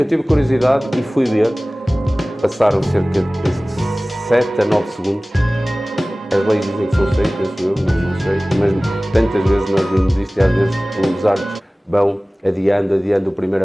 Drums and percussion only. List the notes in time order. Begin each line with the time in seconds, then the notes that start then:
0.30 kick, closed hi-hat
0.61 closed hi-hat
0.81 closed hi-hat
0.93 snare, closed hi-hat
1.26 closed hi-hat
1.45 closed hi-hat
1.57 closed hi-hat
1.87 kick, closed hi-hat
2.06 kick, closed hi-hat
2.19 snare, closed hi-hat
2.39 closed hi-hat
2.52 closed hi-hat
2.71 closed hi-hat
2.83 closed hi-hat
3.14 closed hi-hat
3.34 closed hi-hat
3.45 snare, closed hi-hat
3.78 closed hi-hat
3.97 closed hi-hat
4.09 closed hi-hat
4.41 closed hi-hat
4.61 closed hi-hat
4.72 snare, closed hi-hat
4.92 closed hi-hat
5.04 closed hi-hat
5.23 closed hi-hat
5.35 kick, closed hi-hat
5.67 closed hi-hat
5.87 closed hi-hat
5.98 snare, closed hi-hat, tambourine
6.31 closed hi-hat
6.50 closed hi-hat
6.62 closed hi-hat
6.93 kick, closed hi-hat
7.12 kick, closed hi-hat
7.24 snare, closed hi-hat, tambourine
7.45 closed hi-hat
7.57 closed hi-hat
7.77 closed hi-hat
7.88 kick, closed hi-hat
8.20 closed hi-hat
8.40 closed hi-hat
8.51 snare, closed hi-hat, tambourine
8.84 closed hi-hat
9.03 closed hi-hat
9.14 kick, closed hi-hat
9.46 kick, closed hi-hat
9.66 closed hi-hat
9.77 snare, closed hi-hat, tambourine
9.97 kick, closed hi-hat
10.09 kick, closed hi-hat
10.29 closed hi-hat
10.40 kick, closed hi-hat
10.72 closed hi-hat
10.92 closed hi-hat
11.03 snare, closed hi-hat, tambourine
11.36 closed hi-hat
11.55 closed hi-hat